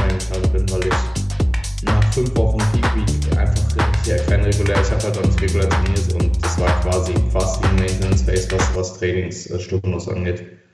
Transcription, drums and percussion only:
0.10 finger snap medium
0.10 closed hi-hat soft
0.10 shaker soft
0.20 closed hi-hat medium
0.20 open hi-hat medium
0.20 shaker medium
0.34 snare soft
0.34 closed hi-hat medium
0.34 shaker soft
0.44 kick loud
0.44 closed hi-hat medium
0.44 shaker soft
0.58 shaker soft
0.68 closed hi-hat medium
0.68 open hi-hat loud
0.68 shaker medium
0.82 finger snap medium
0.82 closed hi-hat medium
0.82 shaker soft
0.92 kick loud
0.92 snare loud
0.92 clap loud
0.92 closed hi-hat medium
0.92 shaker soft
1.05 closed hi-hat soft
1.05 shaker soft
1.15 closed hi-hat medium
1.15 open hi-hat medium
1.15 shaker medium
1.30 snare medium
1.30 closed hi-hat medium
1.30 shaker soft
1.40 kick loud
1.40 closed hi-hat medium
1.40 shaker soft
1.54 finger snap medium
1.54 shaker soft
1.64 closed hi-hat medium
1.64 open hi-hat loud
1.64 shaker medium
1.78 closed hi-hat medium
1.78 shaker soft
1.88 kick loud
1.88 snare loud
1.88 clap loud
1.88 closed hi-hat medium
1.88 shaker soft
2.02 finger snap medium
2.02 shaker soft
2.12 closed hi-hat medium
2.12 open hi-hat loud
2.12 shaker medium
2.26 closed hi-hat soft
2.26 shaker soft
2.36 kick loud
2.36 closed hi-hat medium
2.36 shaker soft
2.50 shaker soft
2.60 clap medium
2.60 closed hi-hat medium
2.60 open hi-hat loud
2.60 shaker medium
2.74 kick medium
2.74 snare soft
2.74 closed hi-hat soft
2.74 shaker soft
2.84 kick loud
2.84 snare loud
2.84 clap loud
2.84 closed hi-hat medium
2.84 shaker soft
2.98 shaker soft
3.07 closed hi-hat medium
3.07 open hi-hat medium
3.07 shaker medium
3.22 snare soft
3.22 closed hi-hat medium
3.22 shaker soft
3.32 kick loud
3.32 closed hi-hat medium
3.32 shaker soft
3.46 shaker soft
3.56 closed hi-hat medium
3.56 open hi-hat loud
3.56 shaker medium
3.70 closed hi-hat soft
3.70 shaker soft
3.80 kick loud
3.80 snare loud
3.80 clap loud
3.80 closed hi-hat medium
3.80 shaker soft
3.94 finger snap medium
3.94 closed hi-hat soft
3.94 shaker soft
4.04 closed hi-hat medium
4.04 open hi-hat medium
4.04 shaker medium
4.18 snare medium
4.18 closed hi-hat soft
4.18 shaker soft
4.28 kick loud
4.28 closed hi-hat medium
4.28 shaker soft
4.42 shaker soft
4.52 closed hi-hat medium
4.52 open hi-hat loud
4.52 shaker medium
4.66 finger snap medium
4.66 closed hi-hat soft
4.66 shaker soft
4.76 kick loud
4.76 snare loud
4.76 clap loud
4.76 closed hi-hat medium
4.76 shaker soft
4.90 closed hi-hat soft
4.90 shaker soft
5.00 closed hi-hat medium
5.00 open hi-hat medium
5.00 shaker medium
5.14 snare medium
5.14 closed hi-hat medium
5.14 shaker soft
5.24 kick loud
5.24 closed hi-hat medium
5.24 shaker soft
5.38 finger snap medium
5.38 shaker soft
5.48 closed hi-hat medium
5.48 open hi-hat loud
5.48 shaker medium
5.62 closed hi-hat soft
5.62 shaker soft
5.71 kick loud
5.71 snare loud
5.71 clap loud
5.71 closed hi-hat medium
5.71 shaker soft
5.86 finger snap medium
5.86 shaker soft
5.96 closed hi-hat medium
5.96 open hi-hat medium
5.96 shaker medium
6.10 closed hi-hat soft
6.10 shaker soft
6.20 kick loud
6.20 closed hi-hat medium
6.20 shaker soft
6.34 closed hi-hat soft
6.34 shaker soft
6.44 clap medium
6.44 closed hi-hat medium
6.44 open hi-hat loud
6.44 shaker medium
6.58 kick medium
6.58 snare soft
6.58 closed hi-hat soft
6.58 shaker soft
6.68 kick loud
6.68 snare loud
6.68 clap loud
6.68 closed hi-hat medium
6.68 shaker soft
6.82 closed hi-hat soft
6.82 shaker soft
6.92 closed hi-hat medium
6.92 open hi-hat medium
6.92 shaker medium
7.05 snare soft
7.05 closed hi-hat soft
7.05 shaker soft
7.16 kick loud
7.16 closed hi-hat medium
7.16 shaker soft
7.30 shaker soft
7.40 closed hi-hat medium
7.40 open hi-hat loud
7.40 shaker medium
7.54 closed hi-hat soft
7.54 shaker soft
7.64 kick loud
7.64 snare loud
7.64 clap loud
7.64 closed hi-hat medium
7.64 shaker soft
7.78 finger snap medium
7.78 closed hi-hat soft
7.78 shaker soft
7.88 closed hi-hat medium
7.88 open hi-hat medium
7.88 shaker medium
8.02 snare medium
8.02 closed hi-hat medium
8.02 shaker soft
8.12 kick loud
8.12 closed hi-hat medium
8.12 shaker soft
8.26 shaker soft
8.36 closed hi-hat medium
8.36 open hi-hat loud
8.36 shaker medium
8.50 finger snap medium
8.50 closed hi-hat soft
8.50 shaker soft
8.60 kick loud
8.60 snare loud
8.60 clap loud
8.60 closed hi-hat medium
8.60 shaker soft

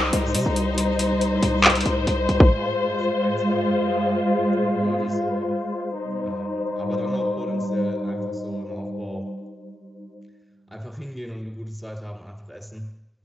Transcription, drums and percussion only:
0.13 closed hi-hat medium
0.35 closed hi-hat medium
0.56 closed hi-hat medium
0.78 closed hi-hat medium
0.99 closed hi-hat medium
1.21 closed hi-hat medium
1.43 closed hi-hat medium
1.64 clap loud
1.64 closed hi-hat soft
1.70 closed hi-hat medium
1.75 closed hi-hat medium
1.81 closed hi-hat medium
2.07 closed hi-hat medium
2.29 closed hi-hat medium
2.40 kick medium

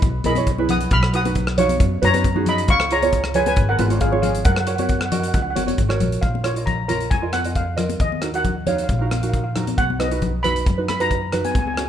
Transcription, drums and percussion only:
0.02 kick loud
0.02 closed hi-hat medium
0.24 closed hi-hat medium
0.24 high conga medium
0.35 closed hi-hat medium
0.35 high conga medium
0.47 kick medium
0.47 closed hi-hat medium
0.58 high conga medium
0.69 closed hi-hat medium
0.69 low conga medium
0.81 closed hi-hat medium
0.91 kick loud
0.91 closed hi-hat medium
1.03 cross-stick medium
1.14 closed hi-hat medium
1.25 closed hi-hat medium
1.25 high conga medium
1.35 kick medium
1.35 closed hi-hat medium
1.47 cross-stick medium
1.58 closed hi-hat medium
1.58 low conga medium
1.69 closed hi-hat medium
1.69 high conga medium
1.80 kick loud
1.80 closed hi-hat medium
2.03 closed hi-hat medium
2.03 high conga medium
2.14 closed hi-hat medium
2.14 high conga medium
2.24 kick medium
2.24 closed hi-hat medium
2.36 high conga medium
2.46 closed hi-hat medium
2.46 low conga medium
2.58 closed hi-hat medium
2.68 kick loud
2.68 closed hi-hat medium
2.80 cross-stick loud
2.91 closed hi-hat medium
3.02 closed hi-hat medium
3.02 high conga medium
3.13 kick medium
3.13 closed hi-hat medium
3.24 cross-stick medium
3.34 closed hi-hat medium
3.34 low conga medium
3.46 closed hi-hat medium
3.46 high conga medium
3.56 kick loud
3.56 closed hi-hat medium
3.79 closed hi-hat medium
3.79 high conga medium
3.90 closed hi-hat medium
3.90 high conga medium
4.01 kick medium
4.01 closed hi-hat medium
4.13 high conga medium
4.23 closed hi-hat medium
4.23 low conga medium
4.35 closed hi-hat medium
4.45 kick loud
4.45 closed hi-hat medium
4.56 cross-stick medium
4.67 closed hi-hat medium
4.78 closed hi-hat medium
4.78 high conga medium
4.89 kick medium
4.89 closed hi-hat medium
5.01 cross-stick medium
5.12 closed hi-hat medium
5.12 low conga medium
5.23 closed hi-hat medium
5.34 kick loud
5.34 closed hi-hat medium
5.56 closed hi-hat medium
5.56 high conga medium
5.68 closed hi-hat medium
5.68 high conga medium
5.78 kick medium
5.78 closed hi-hat medium
5.90 cross-stick medium
6.00 closed hi-hat medium
6.00 low conga medium
6.12 closed hi-hat medium
6.23 kick loud
6.23 closed hi-hat soft
6.35 high conga medium
6.44 cross-stick medium
6.44 closed hi-hat medium
6.56 closed hi-hat medium
6.67 kick medium
6.67 closed hi-hat soft
6.67 low conga medium
6.89 closed hi-hat medium
6.89 high conga medium
6.89 low conga medium
7.00 closed hi-hat soft
7.11 kick loud
7.11 closed hi-hat soft
7.33 cross-stick medium
7.33 closed hi-hat medium
7.33 high conga medium
7.44 closed hi-hat medium
7.55 kick medium
7.55 closed hi-hat medium
7.78 cross-stick medium
7.78 closed hi-hat medium
7.78 low conga medium
7.89 closed hi-hat medium
7.89 high conga medium
8.00 kick loud
8.00 closed hi-hat medium
8.12 high conga medium
8.22 cross-stick medium
8.22 closed hi-hat medium
8.34 closed hi-hat medium
8.44 kick medium
8.44 closed hi-hat medium
8.44 low conga medium
8.67 closed hi-hat medium
8.67 high conga medium
8.67 low conga medium
8.78 closed hi-hat medium
8.89 kick loud
8.89 closed hi-hat medium
9.11 cross-stick medium
9.11 closed hi-hat medium
9.11 high conga medium
9.23 closed hi-hat medium
9.34 kick medium
9.34 closed hi-hat medium
9.56 cross-stick medium
9.56 closed hi-hat medium
9.56 low conga medium
9.67 closed hi-hat medium
9.67 high conga medium
9.78 kick medium
9.78 closed hi-hat medium
9.90 high conga medium
10.00 cross-stick medium
10.00 closed hi-hat medium
10.11 closed hi-hat medium
10.22 kick medium
10.22 closed hi-hat soft
10.22 low conga medium
10.44 closed hi-hat medium
10.44 high conga medium
10.44 low conga medium
10.56 closed hi-hat medium
10.66 kick loud
10.66 closed hi-hat medium
10.88 cross-stick medium
10.88 closed hi-hat medium
10.88 high conga medium
11.00 closed hi-hat medium
11.11 kick medium
11.11 closed hi-hat medium
11.32 cross-stick medium
11.32 closed hi-hat medium
11.32 low conga medium
11.44 closed hi-hat medium
11.44 high conga medium
11.55 kick loud
11.55 closed hi-hat medium
11.67 high conga medium
11.77 cross-stick medium
11.77 closed hi-hat medium

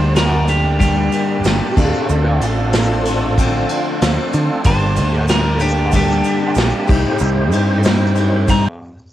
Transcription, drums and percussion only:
0.16 snare loud
0.16 ride loud
0.16 shaker medium
0.48 ride medium
0.48 shaker medium
0.80 kick medium
0.80 ride medium
0.80 shaker medium
1.12 ride medium
1.12 shaker medium
1.44 snare loud
1.44 ride medium
1.44 shaker medium
1.77 kick loud
1.77 crash loud
1.77 shaker medium
2.09 shaker loud
2.41 ride medium
2.41 shaker medium
2.73 snare loud
2.73 ride loud
2.73 shaker loud
3.05 ride medium
3.05 shaker medium
3.38 kick medium
3.38 ride loud
3.38 shaker medium
3.69 ride medium
3.69 shaker medium
4.02 snare loud
4.02 ride loud
4.02 shaker medium
4.33 ride medium
4.33 shaker medium
4.64 kick loud
4.64 ride loud
4.64 shaker loud
4.96 ride medium
4.96 shaker medium
5.28 snare loud
5.28 ride loud
5.28 shaker loud
5.60 ride medium
5.60 shaker medium
5.92 kick medium
5.92 ride loud
5.92 shaker medium
6.24 ride medium
6.24 shaker medium
6.55 snare loud
6.55 ride medium
6.55 shaker medium
6.87 kick loud
6.87 crash medium
6.87 shaker medium
7.19 shaker loud
7.52 ride medium
7.52 shaker medium
7.83 snare loud
7.83 ride medium
7.83 shaker medium
8.15 ride medium
8.15 shaker medium
8.48 kick medium
8.48 ride loud
8.48 shaker loud

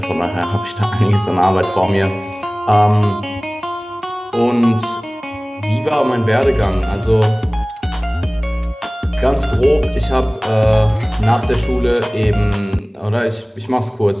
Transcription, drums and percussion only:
6.43 kick loud
6.43 closed hi-hat medium
6.43 crash loud
6.63 kick loud
6.63 closed hi-hat medium
6.73 closed hi-hat soft
6.83 closed hi-hat medium
7.03 closed hi-hat medium
7.23 clap loud
7.23 closed hi-hat medium
7.43 kick loud
7.43 closed hi-hat medium
7.63 closed hi-hat soft
7.70 closed hi-hat medium
7.76 closed hi-hat medium
7.83 kick medium
7.93 clap loud
8.03 closed hi-hat medium
8.23 kick loud
8.43 closed hi-hat medium
8.63 closed hi-hat medium
8.83 clap loud
8.83 closed hi-hat medium
9.03 kick loud
9.03 closed hi-hat medium
9.23 closed hi-hat soft
9.30 closed hi-hat soft
9.36 closed hi-hat medium
9.43 closed hi-hat medium
9.43 open hi-hat medium
9.50 kick medium
9.50 closed hi-hat medium
9.56 closed hi-hat medium
9.63 kick loud
9.63 closed hi-hat medium
9.83 kick loud
9.83 closed hi-hat medium
9.93 closed hi-hat soft
10.03 closed hi-hat medium
10.23 closed hi-hat medium
10.43 clap loud
10.43 closed hi-hat medium
10.63 kick loud
10.63 closed hi-hat medium
10.83 closed hi-hat soft
10.90 closed hi-hat medium
10.96 closed hi-hat medium
11.03 kick loud
11.13 clap loud
11.23 closed hi-hat medium
11.43 kick loud
11.53 clap medium
11.63 closed hi-hat medium
11.83 closed hi-hat medium
11.90 closed hi-hat medium
11.96 closed hi-hat medium
12.03 clap loud
12.03 closed hi-hat medium
12.23 kick medium
12.23 closed hi-hat soft
12.33 closed hi-hat medium
12.43 closed hi-hat medium
12.53 clap medium
12.63 open hi-hat medium
12.73 kick medium

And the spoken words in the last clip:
Von daher habe ich da einiges an Arbeit vor mir. Ähm, und wie war mein Werdegang? Also Ganz grob, ich habe äh, nach der Schule eben, oder ich, ich mache es kurz,